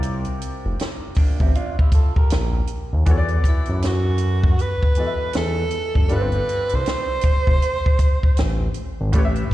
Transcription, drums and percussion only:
0.03 closed hi-hat medium
0.25 closed hi-hat soft
0.42 closed hi-hat medium
0.79 snare medium
0.79 closed hi-hat medium
1.15 kick medium
1.15 open hi-hat soft
1.40 kick medium
1.55 closed hi-hat medium
1.79 kick medium
1.92 kick medium
1.92 closed hi-hat medium
2.16 kick medium
2.30 snare loud
2.30 closed hi-hat medium
2.67 closed hi-hat medium
3.06 kick medium
3.06 closed hi-hat medium
3.28 closed hi-hat soft
3.44 kick medium
3.44 closed hi-hat medium
3.65 closed hi-hat soft
3.82 snare medium
3.82 closed hi-hat medium
4.18 closed hi-hat medium
4.44 kick medium
4.59 closed hi-hat medium
4.83 kick medium
4.95 closed hi-hat medium
5.33 snare loud
5.33 closed hi-hat medium
5.71 closed hi-hat medium
5.95 kick medium
6.09 closed hi-hat medium
6.32 closed hi-hat soft
6.49 closed hi-hat medium
6.69 closed hi-hat soft
6.86 snare medium
6.86 closed hi-hat medium
7.21 kick medium
7.21 closed hi-hat medium
7.47 kick medium
7.62 closed hi-hat medium
7.86 kick medium
7.99 kick medium
7.99 closed hi-hat medium
8.23 kick medium
8.37 snare loud
8.37 closed hi-hat medium
8.74 closed hi-hat medium
9.13 kick medium
9.13 closed hi-hat medium
9.35 closed hi-hat soft

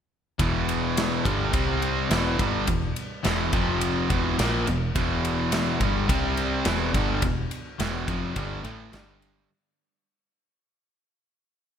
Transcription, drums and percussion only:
0.39 kick loud
0.39 ride loud
0.69 ride medium
0.97 snare loud
0.97 ride loud
1.25 kick loud
1.25 ride medium
1.53 kick loud
1.53 ride loud
1.82 ride medium
2.11 snare loud
2.11 ride medium
2.39 kick loud
2.39 ride medium
2.67 kick medium
2.67 ride loud
2.96 ride medium
3.24 snare loud
3.24 ride medium
3.53 kick loud
3.53 ride medium
3.81 ride medium
4.10 kick medium
4.10 ride medium
4.39 snare loud
4.39 ride medium
4.67 ride medium
4.96 kick loud
4.96 ride loud
5.25 ride medium
5.52 snare loud
5.52 ride loud
5.81 kick loud
5.81 ride medium
6.09 kick loud
6.09 ride loud
6.37 ride medium
6.65 snare loud
6.65 ride loud
6.94 kick loud
6.94 ride medium
7.22 kick loud
7.22 ride loud
7.51 ride medium
7.80 snare loud
7.80 ride loud
8.08 kick loud
8.08 ride medium
8.36 kick loud
8.36 ride medium
8.64 ride medium
8.93 snare loud
8.93 ride medium
9.22 ride medium

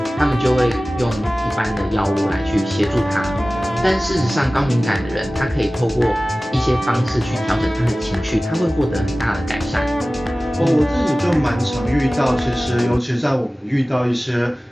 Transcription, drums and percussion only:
0.05 cajon slap medium
0.05 closed hi-hat medium
0.05 cabasa soft
0.17 kick loud
0.17 cabasa soft
0.32 cajon bass medium
0.45 cabasa medium
0.58 closed hi-hat medium
0.58 cabasa soft
0.70 finger snap loud
0.70 kick loud
0.70 cabasa soft
0.85 closed hi-hat soft
0.99 cabasa medium
1.11 cajon bass medium
1.11 closed hi-hat medium
1.11 cabasa soft
1.24 kick loud
1.24 cabasa soft
1.38 cajon slap soft
1.38 closed hi-hat soft
1.50 cajon bass loud
1.50 cabasa medium
1.65 closed hi-hat medium
1.65 cabasa soft
1.77 finger snap loud
1.77 kick loud
1.77 cabasa soft
1.91 closed hi-hat soft
2.05 cabasa medium
2.17 cajon slap medium
2.17 closed hi-hat medium
2.17 cabasa soft
2.30 kick loud
2.30 cabasa soft
2.58 cabasa medium
2.71 cajon slap medium
2.71 closed hi-hat soft
2.71 cabasa soft
2.83 finger snap loud
2.83 kick loud
2.83 cabasa soft
2.97 cajon bass loud
2.97 closed hi-hat soft
3.11 cabasa medium
3.24 closed hi-hat medium
3.24 cabasa soft
3.36 kick loud
3.36 cabasa soft
3.50 closed hi-hat soft
3.63 cajon bass loud
3.63 cabasa medium
3.77 closed hi-hat medium
3.77 cabasa soft
3.89 finger snap loud
3.89 kick loud
3.89 cabasa soft
4.03 cajon slap medium
4.03 closed hi-hat soft
4.17 cabasa medium
4.29 cajon slap medium
4.29 closed hi-hat medium
4.29 cabasa medium
4.42 kick loud
4.42 cabasa soft
4.56 cajon bass medium
4.70 cabasa medium
4.83 closed hi-hat soft
4.83 cabasa soft
4.95 finger snap medium
4.95 kick loud
4.95 cabasa soft
5.09 closed hi-hat soft
5.23 cabasa medium
5.36 cajon bass medium
5.36 closed hi-hat soft
5.36 cabasa soft
5.48 kick loud
5.48 cabasa soft
5.62 cajon slap soft
5.62 closed hi-hat soft
5.74 cajon bass medium
5.74 cabasa medium
5.89 closed hi-hat medium
5.89 cabasa soft
6.01 finger snap loud
6.01 kick loud
6.01 cabasa soft
6.16 closed hi-hat soft
6.29 cabasa medium
6.42 cajon slap medium
6.42 closed hi-hat medium
6.42 cabasa soft
6.54 kick loud
6.54 cabasa soft
6.82 cabasa medium
6.94 cajon slap medium
6.94 closed hi-hat medium
6.94 cabasa soft
7.07 finger snap loud
7.07 kick loud
7.07 cabasa soft
7.21 cajon bass loud
7.21 closed hi-hat soft
7.36 cabasa medium
7.48 closed hi-hat medium
7.48 cabasa soft
7.61 kick loud
7.61 cabasa soft
7.75 closed hi-hat soft
7.87 cajon bass medium
7.87 cabasa medium
8.02 closed hi-hat medium
8.02 cabasa soft
8.14 finger snap medium
8.14 kick loud
8.14 cabasa soft
8.28 cajon slap medium
8.28 closed hi-hat soft
8.42 cabasa medium
8.54 cajon slap medium
8.54 closed hi-hat medium
8.54 cabasa soft
8.67 kick loud
8.67 cabasa soft
8.81 cajon bass medium
8.95 cabasa medium
9.08 closed hi-hat medium
9.08 cabasa soft
9.20 finger snap loud
9.20 kick loud
9.20 cabasa soft
9.35 closed hi-hat soft
9.48 cabasa medium
9.60 cajon bass medium
9.60 closed hi-hat medium
9.60 cabasa soft
9.73 kick loud
9.73 cabasa soft
9.87 cajon slap soft
9.87 closed hi-hat soft
10.00 cajon bass medium
10.00 cabasa medium
10.14 closed hi-hat medium
10.14 cabasa soft
10.26 finger snap medium
10.26 kick loud
10.26 cabasa soft
10.40 closed hi-hat soft
10.54 cabasa medium
10.67 cajon slap medium
10.67 closed hi-hat medium
10.67 cabasa soft
10.79 kick loud
10.79 cabasa soft
11.07 cabasa medium
11.19 cajon slap medium
11.19 closed hi-hat medium
11.19 cabasa soft
11.32 finger snap loud
11.32 kick loud
11.32 cabasa soft
11.46 cajon bass loud
11.46 closed hi-hat soft
11.60 cabasa medium
11.73 closed hi-hat medium
11.73 cabasa soft
11.85 kick loud
11.85 cabasa soft
11.99 cajon slap soft
11.99 closed hi-hat soft
12.12 cajon bass medium
12.12 cabasa medium
12.26 closed hi-hat medium
12.26 cabasa soft
12.38 finger snap loud
12.38 kick loud
12.38 cabasa soft
12.53 cajon slap medium
12.53 closed hi-hat soft
12.66 cabasa medium
12.79 cajon slap medium
12.79 closed hi-hat medium
12.79 cabasa soft
12.92 kick loud
12.92 cabasa soft

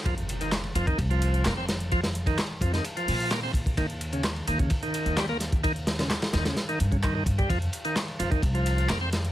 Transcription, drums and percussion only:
0.05 kick loud
0.05 closed hi-hat soft
0.05 ride medium
0.18 closed hi-hat soft
0.29 closed hi-hat medium
0.29 ride medium
0.41 closed hi-hat soft
0.41 ride soft
0.52 snare loud
0.52 clap loud
0.52 closed hi-hat soft
0.52 ride medium
0.64 ride medium
0.75 closed hi-hat medium
0.75 ride medium
0.87 kick loud
0.87 closed hi-hat soft
0.98 kick loud
0.98 closed hi-hat soft
0.98 ride medium
1.11 closed hi-hat soft
1.22 closed hi-hat medium
1.22 ride medium
1.34 closed hi-hat soft
1.44 snare loud
1.44 clap loud
1.44 closed hi-hat soft
1.44 ride medium
1.68 snare loud
1.68 closed hi-hat medium
1.68 ride medium
1.80 closed hi-hat soft
1.92 kick medium
1.92 closed hi-hat soft
1.92 ride medium
2.03 snare loud
2.03 closed hi-hat soft
2.03 ride medium
2.15 closed hi-hat medium
2.26 kick medium
2.26 closed hi-hat soft
2.26 ride medium
2.38 snare loud
2.38 clap loud
2.38 closed hi-hat soft
2.38 ride medium
2.61 kick medium
2.61 closed hi-hat medium
2.61 ride medium
2.73 snare medium
2.73 closed hi-hat soft
2.84 closed hi-hat soft
2.84 ride medium
2.97 closed hi-hat soft
3.08 closed hi-hat medium
3.08 open hi-hat medium
3.20 closed hi-hat soft
3.31 snare loud
3.31 clap loud
3.31 closed hi-hat soft
3.31 ride medium
3.53 kick medium
3.53 closed hi-hat medium
3.53 ride medium
3.66 kick loud
3.66 closed hi-hat soft
3.77 kick loud
3.77 closed hi-hat soft
3.77 ride loud
3.90 closed hi-hat soft
4.01 closed hi-hat medium
4.01 ride medium
4.12 closed hi-hat soft
4.12 ride soft
4.23 snare loud
4.23 clap loud
4.23 closed hi-hat soft
4.23 ride medium
4.36 ride soft
4.47 closed hi-hat medium
4.47 ride medium
4.59 kick medium
4.59 closed hi-hat soft
4.70 kick loud
4.70 closed hi-hat soft
4.70 ride medium
4.83 closed hi-hat soft
4.94 closed hi-hat medium
4.94 ride medium
5.06 closed hi-hat soft
5.17 snare loud
5.17 clap loud
5.17 closed hi-hat soft
5.17 ride medium
5.40 snare soft
5.40 closed hi-hat medium
5.40 ride medium
5.52 kick loud
5.52 closed hi-hat soft
5.64 kick loud
5.64 closed hi-hat soft
5.64 ride medium
5.76 closed hi-hat soft
5.87 snare loud
5.87 closed hi-hat medium
5.87 ride medium
5.99 snare loud
5.99 closed hi-hat soft
5.99 ride medium
6.10 snare loud
6.10 clap loud
6.10 closed hi-hat soft
6.10 ride medium
6.22 snare loud
6.22 ride medium
6.33 snare loud
6.33 closed hi-hat medium
6.33 ride medium
6.45 snare loud
6.45 closed hi-hat soft
6.45 ride medium
6.57 snare loud
6.57 closed hi-hat soft
6.57 ride medium
6.69 closed hi-hat soft
6.69 ride soft
6.80 closed hi-hat medium
6.80 ride medium
6.92 kick medium
6.92 closed hi-hat soft
7.03 kick loud
7.03 clap loud
7.03 closed hi-hat soft
7.03 ride medium
7.26 kick loud
7.26 closed hi-hat medium
7.26 ride medium
7.39 kick loud
7.39 closed hi-hat soft
7.50 kick loud
7.50 closed hi-hat soft
7.50 ride medium
7.62 closed hi-hat soft
7.73 closed hi-hat medium
7.73 ride medium
7.85 closed hi-hat soft
7.85 ride soft
7.96 snare loud
7.96 clap loud
7.96 closed hi-hat soft
7.96 ride medium
8.08 ride soft
8.20 closed hi-hat medium
8.20 ride medium
8.32 kick medium
8.32 closed hi-hat soft
8.42 kick loud
8.42 closed hi-hat soft
8.42 ride medium
8.55 closed hi-hat soft
8.66 closed hi-hat medium
8.66 ride medium
8.78 closed hi-hat soft
8.89 snare loud
8.89 clap loud
8.89 closed hi-hat soft
8.89 ride medium
9.13 snare loud
9.13 closed hi-hat medium
9.13 ride medium
9.25 closed hi-hat soft

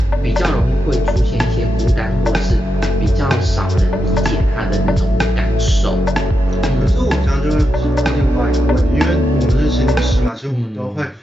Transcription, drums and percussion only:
0.12 low woodblock soft
0.36 low woodblock medium
0.36 shaker medium
0.45 cross-stick loud
0.45 shaker medium
0.60 kick medium
0.93 shaker medium
1.08 low woodblock medium
1.16 kick medium
1.16 shaker medium
1.40 cross-stick loud
1.40 shaker medium
1.79 shaker soft
1.87 kick loud
1.87 shaker medium
2.26 low woodblock soft
2.26 shaker medium
2.35 cross-stick loud
2.35 shaker medium
2.50 kick loud
2.83 cross-stick medium
2.83 shaker medium
3.06 kick medium
3.06 shaker medium
3.31 cross-stick loud
3.31 shaker medium
3.45 kick medium
3.69 shaker soft
3.77 kick loud
3.77 shaker medium
3.93 low woodblock soft
4.17 low woodblock soft
4.17 shaker medium
4.26 cross-stick loud
4.26 shaker medium
4.40 kick loud
4.73 shaker medium
4.88 low woodblock medium
4.96 kick loud
4.96 shaker medium
5.20 cross-stick loud
5.20 shaker medium
5.59 shaker soft
5.68 kick loud
5.68 shaker medium
6.07 low woodblock soft
6.07 shaker medium
6.16 cross-stick loud
6.16 shaker medium
6.31 kick loud
6.63 cross-stick medium
6.63 shaker medium
6.87 kick loud
6.87 shaker soft
7.11 cross-stick loud
7.11 shaker medium
7.26 kick medium
7.50 shaker soft
7.58 kick loud
7.58 shaker soft
7.74 low woodblock soft
7.97 low woodblock soft
7.97 shaker soft
8.06 cross-stick loud
8.06 shaker medium
8.21 kick medium
8.54 shaker medium
8.69 low woodblock medium
8.77 kick loud
8.77 shaker soft
9.01 cross-stick loud
9.01 shaker medium
9.41 shaker soft
9.49 kick loud
9.49 shaker soft
9.88 low woodblock soft
9.88 shaker soft
9.97 cross-stick loud
9.97 shaker soft
10.12 kick medium

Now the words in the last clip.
比较容易会出现一些孤单，或者是比较少人理解他的那种感受。可是我这样就会想到另外一个问题，因为我们是心理师嘛，其实我们都会